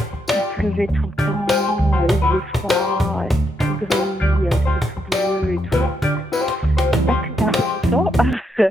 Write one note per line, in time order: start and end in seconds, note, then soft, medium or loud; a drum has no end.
0.13 muted hollow-body jazz guitar stroke medium
0.13 muted fingered electric bass stroke medium
0.13 cajon slap soft
0.28 0.56 F4 medium
0.28 0.57 G4 medium
0.28 0.57 D5 loud
0.28 cajon slap loud
0.28 tambourine medium
0.45 cajon slap soft
0.57 0.81 F2 loud
0.57 muted hollow-body jazz guitar stroke soft
0.57 cajon slap soft
0.73 muted hollow-body jazz guitar stroke soft
0.73 cajon slap soft
0.88 1.00 D2 loud
0.88 muted hollow-body jazz guitar stroke soft
0.88 cajon slap medium
1.04 cajon slap soft
1.18 1.30 D3 medium
1.18 1.34 F4 medium
1.18 1.33 G4 medium
1.18 1.33 D5 medium
1.18 cajon bass medium
1.33 muted hollow-body jazz guitar stroke soft
1.33 cajon slap soft
1.48 1.68 F4 medium
1.48 1.69 G4 loud
1.48 1.69 C5 loud
1.48 cajon slap loud
1.48 tambourine loud
1.64 cajon slap soft
1.78 1.95 D2 loud
1.78 muted hollow-body jazz guitar stroke soft
1.93 2.09 C#2 medium
1.93 2.06 F4 medium
1.93 2.07 G4 medium
1.93 2.07 C5 medium
1.93 cajon slap soft
2.08 2.32 D2 loud
2.08 muted hollow-body jazz guitar stroke soft
2.08 cajon bass loud
2.22 2.37 F4 medium
2.22 2.38 G4 medium
2.22 2.38 C5 medium
2.22 cajon slap soft
2.38 muted hollow-body jazz guitar stroke soft
2.38 cajon slap soft
2.53 muted hollow-body jazz guitar stroke soft
2.53 muted fingered electric bass stroke soft
2.53 cajon bass loud
2.53 cajon slap soft
2.69 2.97 F4 medium
2.69 2.98 G4 medium
2.69 2.98 C5 loud
2.69 cajon slap loud
2.69 tambourine medium
2.85 cajon slap soft
2.99 3.22 F2 loud
2.99 muted hollow-body jazz guitar stroke soft
2.99 cajon bass medium
3.14 muted hollow-body jazz guitar stroke medium
3.14 cajon slap soft
3.29 3.42 D2 medium
3.29 muted hollow-body jazz guitar stroke soft
3.29 cajon bass loud
3.29 cajon slap medium
3.46 cajon slap soft
3.59 3.72 D3 loud
3.59 3.76 F4 medium
3.59 3.74 G4 medium
3.59 3.73 C5 medium
3.59 cajon bass medium
3.74 muted hollow-body jazz guitar stroke medium
3.74 cajon slap soft
3.90 4.11 F4 loud
3.90 4.05 G4 loud
3.90 4.04 C5 loud
3.90 cajon slap loud
3.90 tambourine loud
4.05 muted hollow-body jazz guitar stroke soft
4.05 cajon slap soft
4.20 4.36 D2 loud
4.20 4.36 F4 medium
4.20 4.36 G4 medium
4.20 4.36 D5 medium
4.36 4.51 C#2 loud
4.36 muted hollow-body jazz guitar stroke medium
4.36 cajon slap soft
4.51 4.74 D2 loud
4.51 muted hollow-body jazz guitar stroke soft
4.51 cajon bass loud
4.65 4.80 F4 medium
4.65 4.80 G4 medium
4.65 4.81 C5 medium
4.65 cajon slap soft
4.81 muted hollow-body jazz guitar stroke medium
4.81 cajon bass loud
4.97 muted hollow-body jazz guitar stroke medium
4.97 muted fingered electric bass stroke soft
4.97 cajon slap soft
5.12 5.40 F4 medium
5.12 5.40 G4 medium
5.12 5.40 D5 medium
5.12 cajon slap loud
5.12 tambourine loud
5.27 cajon slap soft
5.42 5.65 F2 loud
5.42 muted hollow-body jazz guitar stroke soft
5.42 cajon slap soft
5.57 muted hollow-body jazz guitar stroke medium
5.57 cajon slap soft
5.72 5.84 D2 medium
5.72 5.92 F4 medium
5.72 5.88 G4 medium
5.72 5.87 C5 loud
5.72 cajon bass loud
5.72 cajon slap medium
5.88 muted hollow-body jazz guitar stroke soft
5.88 cajon slap soft
6.02 6.14 D3 loud
6.02 6.18 F4 medium
6.02 6.16 G4 medium
6.02 6.16 D5 medium
6.02 cajon bass medium
6.17 muted hollow-body jazz guitar stroke soft
6.17 cajon slap soft
6.32 6.52 F4 medium
6.32 6.53 G4 medium
6.32 6.53 C5 medium
6.32 cajon slap soft
6.32 tambourine loud
6.48 cajon slap medium
6.63 6.78 D2 medium
6.63 muted hollow-body jazz guitar stroke soft
6.77 6.93 C#2 medium
6.77 6.91 F4 medium
6.77 6.92 G4 medium
6.77 6.92 C5 medium
6.77 cajon slap medium
6.92 7.15 D2 loud
6.92 7.06 F3 medium
6.92 7.07 G3 medium
6.92 7.07 C4 medium
6.92 7.07 E4 loud
6.92 muted hollow-body jazz guitar stroke soft
6.92 cajon bass loud
7.07 7.21 F4 medium
7.07 7.22 G4 medium
7.07 7.22 C5 medium
7.07 cajon slap soft
7.22 7.37 D3 medium
7.22 muted hollow-body jazz guitar stroke soft
7.22 cajon slap soft
7.38 7.52 F3 medium
7.38 7.52 G3 medium
7.38 7.52 C4 medium
7.38 7.52 E4 medium
7.38 muted hollow-body jazz guitar stroke soft
7.38 muted fingered electric bass stroke soft
7.38 cajon bass loud
7.38 cajon slap soft
7.53 7.81 F4 medium
7.53 7.82 G4 medium
7.53 7.82 C5 medium
7.53 cajon slap loud
7.53 tambourine medium
7.69 cajon slap soft
7.83 8.06 F2 loud
7.83 7.97 F3 medium
7.83 7.98 G3 medium
7.83 7.98 C4 medium
7.83 7.98 E4 loud
7.83 muted hollow-body jazz guitar stroke soft
7.83 cajon bass medium
7.99 muted hollow-body jazz guitar stroke soft
7.99 cajon slap soft
8.14 8.25 D2 medium
8.14 8.28 C4 medium
8.14 8.28 E4 medium
8.14 muted hollow-body jazz guitar stroke medium
8.14 cajon bass loud
8.14 cajon slap medium
8.29 8.33 D3 medium
8.29 cajon slap soft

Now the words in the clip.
il pleuvait tout le temps, euh, il faisait froid, euh, c'était tout gris, euh, c'était tout boueux et tout. Pas très intéressant.